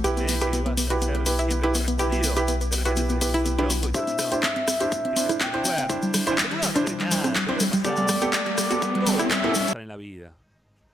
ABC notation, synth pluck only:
X:1
M:4/4
L:1/16
Q:1/4=123
K:Clyd
V:1 name="Synth pluck"
G B, B, G B, B, B, F B, B, B, E B, E B, B, | G B, B, G B, B, B, F B, B, B, E B, D B, B, | G C C G C C C G C C C E C E C C | E G, G, E G, G, G, D G, G, G, C G, C G, G, |
G G, G, G G, G, G, F G, G, G, E G, E G, G, |]